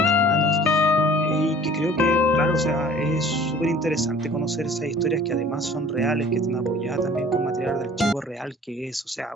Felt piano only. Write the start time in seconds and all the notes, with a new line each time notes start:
Already playing: G#2
0.31 D#3
0.64 D#4
0.97 D#3
1.31 C4
1.65 D#4
1.97 D#2
2.33 D#3
2.65 D#4
2.98 D#3
3.32 C4
3.64 D#4
3.97 A#2
4.31 F3
4.65 F4
4.97 F3
5.32 C#4
5.64 F4
5.97 A#2
6.32 F#3
6.66 A#4
6.98 F#3 C#5
7.15 D#5
7.32 F#4 F#5
7.67 A#4 F5
8.00 G#3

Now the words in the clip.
las manos. Y que creo que, claro, o sea, es súper interesante conocer esas historias que además son reales, que están apoyadas también con material de archivo real que es, o sea,